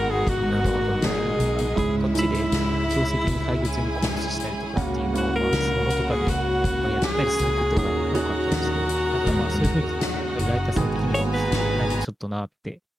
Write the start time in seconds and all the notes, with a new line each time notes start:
Already playing: G#1 G#2 D#3 G#3 B3 D#4 F#4 A#4 F#5
0.10 G#4
0.27 G#1 F#4, kick, closed hi-hat
0.64 kick, closed hi-hat
1.02 D#4 G#4 D#5, snare, closed hi-hat
1.39 B1, closed hi-hat
1.58 closed hi-hat
1.76 C#2 G#2 G#3 C#4 E4 G#4 E5, kick, closed hi-hat
2.14 G#3 C#4 D#4, closed hi-hat
2.19 E4
2.34 closed hi-hat
2.52 C#2, snare, closed hi-hat
2.90 closed hi-hat
3.27 C#2, kick, closed hi-hat
3.65 G#4 G#5, closed hi-hat
4.02 snare, closed hi-hat
4.40 B1, closed hi-hat
4.76 C#2 C#3 A#3 C#4 F#4 F#5, kick, closed hi-hat
5.13 A#3 C#4 E4, closed hi-hat
5.17 F#4
5.36 A#4
5.52 C#2, snare, closed hi-hat
5.90 closed hi-hat
6.10 G#4
6.27 C#2 F#4, kick, closed hi-hat
6.64 kick, closed hi-hat
7.01 G#4 G#5, snare, closed hi-hat
7.39 C#2, closed hi-hat
7.75 D#2 A#2 C#4 D#4 F#4 G#4 A#4 A#5, kick, closed hi-hat
8.14 C#4 D#4 F#4 G#4, closed hi-hat
8.51 D#2, snare, closed hi-hat
8.89 closed hi-hat
9.26 D#2, kick, closed hi-hat
9.64 kick, closed hi-hat
10.00 F#4 F#5, snare, closed hi-hat
10.38 F#1, closed hi-hat
10.76 G#1 G#2 D#3 G#3 B3 F#4 G#4 G#5 A#5, kick, closed hi-hat
11.14 A#3 F#4 G#4 C#5, closed hi-hat
11.20 B3
11.34 B4
11.51 G#1, snare, closed hi-hat
11.90 closed hi-hat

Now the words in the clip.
うんうん。なるほどね。こっちで強制的に開業全殺ししたりとかっていうのを、まあ、スマホとかではやったりすることが多かったんですけど、なんかまあそういうふうにすると、やっぱりライターさん的には、なんかちょっとなって